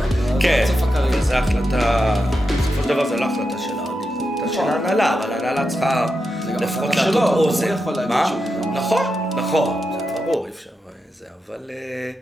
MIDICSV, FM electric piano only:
0, 0, Header, 1, 2, 480
1, 0, Start_track
1, 0, Key_signature, 3, "major"
1, 0, Tempo, 340909
1, 156, Time_signature, 4, 2, 24, 8
1, 14564, End_track
2, 0, Start_track
2, 0, Title_t, "FM electric piano"
2, 0, Program_c, 0, 5
2, 0, Control_c, 0, 64, 127
2, 0, Note_on_c, 0, 62, 78
2, 0, Note_on_c, 0, 64, 76
2, 0, Note_on_c, 0, 66, 74
2, 0, Note_on_c, 0, 69, 74
2, 0, Note_on_c, 0, 73, 87
2, 144, Note_on_c, 0, 55, 75
2, 150, Note_on_c, 0, 57, 69
2, 154, Note_on_c, 0, 59, 69
2, 161, Note_off_c, 0, 62, 0
2, 161, Note_on_c, 0, 62, 68
2, 166, Note_off_c, 0, 66, 0
2, 166, Note_on_c, 0, 66, 84
2, 172, Control_c, 0, 64, 0
2, 176, Note_off_c, 0, 69, 0
2, 179, Note_off_c, 0, 64, 0
2, 183, Note_off_c, 0, 73, 0
2, 410, Control_c, 0, 64, 127
2, 477, Note_off_c, 0, 55, 0
2, 488, Note_off_c, 0, 57, 0
2, 490, Note_off_c, 0, 59, 0
2, 493, Note_off_c, 0, 62, 0
2, 494, Note_on_c, 0, 55, 73
2, 496, Note_off_c, 0, 66, 0
2, 505, Note_on_c, 0, 57, 66
2, 517, Note_on_c, 0, 59, 68
2, 528, Note_on_c, 0, 62, 67
2, 541, Note_on_c, 0, 66, 80
2, 2035, Note_off_c, 0, 55, 0
2, 2040, Note_off_c, 0, 57, 0
2, 2046, Note_off_c, 0, 59, 0
2, 2052, Note_off_c, 0, 62, 0
2, 2058, Note_off_c, 0, 66, 0
2, 2059, Note_on_c, 0, 55, 82
2, 2065, Note_on_c, 0, 57, 75
2, 2070, Note_on_c, 0, 59, 75
2, 2077, Note_on_c, 0, 62, 73
2, 2081, Note_on_c, 0, 66, 90
2, 2391, Note_off_c, 0, 55, 0
2, 2405, Note_off_c, 0, 57, 0
2, 2408, Note_off_c, 0, 59, 0
2, 2408, Note_on_c, 0, 55, 82
2, 2411, Note_off_c, 0, 62, 0
2, 2414, Note_off_c, 0, 66, 0
2, 2421, Note_on_c, 0, 57, 76
2, 2433, Note_on_c, 0, 59, 76
2, 2445, Note_on_c, 0, 62, 76
2, 2458, Note_on_c, 0, 66, 92
2, 3952, Note_off_c, 0, 55, 0
2, 3958, Note_off_c, 0, 57, 0
2, 3964, Note_off_c, 0, 59, 0
2, 3970, Note_off_c, 0, 62, 0
2, 3977, Note_off_c, 0, 66, 0
2, 3985, Note_on_c, 0, 57, 67
2, 3990, Note_on_c, 0, 59, 61
2, 3997, Note_on_c, 0, 61, 60
2, 4002, Note_on_c, 0, 64, 61
2, 4009, Note_on_c, 0, 68, 74
2, 4014, Control_c, 0, 64, 0
2, 4260, Control_c, 0, 64, 127
2, 4321, Note_off_c, 0, 57, 0
2, 4328, Note_off_c, 0, 59, 0
2, 4331, Note_off_c, 0, 61, 0
2, 4334, Note_off_c, 0, 64, 0
2, 4338, Note_off_c, 0, 68, 0
2, 4338, Note_on_c, 0, 57, 65
2, 4350, Note_on_c, 0, 59, 59
2, 4362, Note_on_c, 0, 61, 59
2, 4376, Note_on_c, 0, 64, 60
2, 4387, Note_on_c, 0, 56, 73
2, 5877, Note_off_c, 0, 57, 0
2, 5883, Note_off_c, 0, 59, 0
2, 5889, Note_off_c, 0, 61, 0
2, 5896, Note_off_c, 0, 64, 0
2, 5901, Note_off_c, 0, 56, 0
2, 5904, Note_on_c, 0, 57, 73
2, 5909, Note_on_c, 0, 59, 66
2, 5915, Note_on_c, 0, 61, 66
2, 5921, Note_on_c, 0, 64, 67
2, 5928, Note_on_c, 0, 68, 80
2, 6237, Note_off_c, 0, 57, 0
2, 6247, Note_off_c, 0, 59, 0
2, 6251, Note_off_c, 0, 61, 0
2, 6253, Note_off_c, 0, 64, 0
2, 6254, Note_on_c, 0, 57, 74
2, 6257, Note_off_c, 0, 68, 0
2, 6267, Note_on_c, 0, 59, 66
2, 6279, Note_on_c, 0, 61, 68
2, 6291, Note_on_c, 0, 64, 66
2, 6303, Note_on_c, 0, 68, 81
2, 7795, Note_off_c, 0, 57, 0
2, 7801, Note_off_c, 0, 59, 0
2, 7808, Note_off_c, 0, 61, 0
2, 7813, Note_off_c, 0, 64, 0
2, 7819, Note_off_c, 0, 68, 0
2, 7823, Note_on_c, 0, 52, 68
2, 7830, Note_on_c, 0, 54, 63
2, 7836, Note_on_c, 0, 56, 62
2, 7842, Note_on_c, 0, 59, 61
2, 7847, Note_on_c, 0, 63, 76
2, 7855, Control_c, 0, 64, 0
2, 8056, Control_c, 0, 64, 127
2, 8160, Note_off_c, 0, 52, 0
2, 8168, Note_off_c, 0, 54, 0
2, 8171, Note_off_c, 0, 56, 0
2, 8174, Note_off_c, 0, 59, 0
2, 8177, Note_off_c, 0, 63, 0
2, 8177, Note_on_c, 0, 52, 68
2, 8190, Note_on_c, 0, 54, 62
2, 8201, Note_on_c, 0, 56, 62
2, 8213, Note_on_c, 0, 59, 60
2, 8225, Note_on_c, 0, 51, 75
2, 9716, Note_off_c, 0, 52, 0
2, 9723, Note_off_c, 0, 54, 0
2, 9728, Note_off_c, 0, 56, 0
2, 9734, Note_off_c, 0, 59, 0
2, 9740, Note_off_c, 0, 51, 0
2, 9744, Note_on_c, 0, 52, 73
2, 9750, Note_on_c, 0, 54, 68
2, 9755, Note_on_c, 0, 56, 67
2, 9762, Note_on_c, 0, 59, 65
2, 9767, Note_on_c, 0, 63, 78
2, 10075, Note_off_c, 0, 52, 0
2, 10088, Note_off_c, 0, 54, 0
2, 10090, Note_off_c, 0, 56, 0
2, 10092, Note_on_c, 0, 52, 74
2, 10094, Note_off_c, 0, 59, 0
2, 10096, Note_off_c, 0, 63, 0
2, 10105, Note_on_c, 0, 54, 65
2, 10116, Note_on_c, 0, 56, 67
2, 10128, Note_on_c, 0, 59, 67
2, 10140, Note_on_c, 0, 63, 82
2, 11407, Note_off_c, 0, 52, 0
2, 11414, Note_off_c, 0, 54, 0
2, 11420, Note_off_c, 0, 56, 0
2, 11426, Note_off_c, 0, 59, 0
2, 11432, Note_off_c, 0, 63, 0
2, 11457, Control_c, 0, 64, 0
2, 11664, Note_on_c, 0, 62, 68
2, 11670, Note_on_c, 0, 64, 63
2, 11676, Note_on_c, 0, 66, 63
2, 11682, Note_on_c, 0, 69, 61
2, 11689, Note_on_c, 0, 73, 74
2, 11717, Control_c, 0, 64, 127
2, 11997, Note_off_c, 0, 62, 0
2, 12008, Note_off_c, 0, 64, 0
2, 12011, Note_off_c, 0, 66, 0
2, 12014, Note_off_c, 0, 69, 0
2, 12014, Note_on_c, 0, 62, 67
2, 12017, Note_off_c, 0, 73, 0
2, 12027, Note_on_c, 0, 64, 61
2, 12038, Note_on_c, 0, 66, 61
2, 12051, Note_on_c, 0, 69, 60
2, 12063, Note_on_c, 0, 73, 73
2, 13555, Note_off_c, 0, 62, 0
2, 13561, Note_off_c, 0, 64, 0
2, 13567, Note_off_c, 0, 66, 0
2, 13573, Note_off_c, 0, 69, 0
2, 13579, Note_off_c, 0, 73, 0
2, 13583, Note_on_c, 0, 62, 74
2, 13588, Note_on_c, 0, 64, 65
2, 13594, Note_on_c, 0, 66, 66
2, 13600, Note_on_c, 0, 69, 66
2, 13608, Note_on_c, 0, 73, 80
2, 13919, Note_off_c, 0, 62, 0
2, 13927, Note_off_c, 0, 64, 0
2, 13930, Note_off_c, 0, 66, 0
2, 13933, Note_off_c, 0, 69, 0
2, 13936, Note_on_c, 0, 62, 74
2, 13937, Note_off_c, 0, 73, 0
2, 13946, Note_on_c, 0, 64, 67
2, 13959, Note_on_c, 0, 66, 67
2, 13971, Note_on_c, 0, 69, 67
2, 13983, Note_on_c, 0, 73, 80
2, 14564, Note_off_c, 0, 62, 0
2, 14564, Note_off_c, 0, 64, 0
2, 14564, Note_off_c, 0, 66, 0
2, 14564, Note_off_c, 0, 69, 0
2, 14564, Note_off_c, 0, 73, 0
2, 14564, End_track
0, 0, End_of_file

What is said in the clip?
עד כן. אבל זו החלטה, בסופו של דבר זו לא החלטה של האוהדים, זו החלטה של נכון. ההנהלה, אבל ההנהלה צריכה זה גם לפחות החלטה להטות שלו, גם הוא אוזן. יכול להגיד? שהוא גם נכון, נכון, זה ברור, אי אפשר אה, זה, אבל